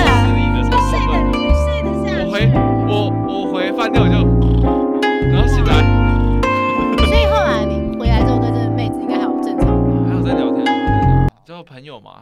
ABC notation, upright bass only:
X:1
M:4/4
L:1/16
Q:"Swing 16ths" 1/4=85
K:Gdor
V:1 name="Upright bass" clef=bass
G,,,6- G,,, z D,,4 z C,, A,,,2- | A,,,2 z4 B,,,4 z3 C,, F,,,2 | G,,,4 z3 D,, D,,4 z =B,,, A,,,2- | A,,,2 z4 B,,,4 z3 _A,,, F,,,2 |]